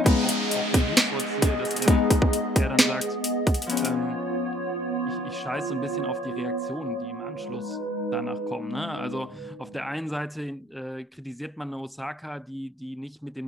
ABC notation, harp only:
X:1
M:4/4
L:1/8
Q:1/4=132
K:G#dor
V:1 name="Harp"
[G,B,D]8 | [G,B,D]8 | [E,B,C]8 | z8 |
z8 | z8 |]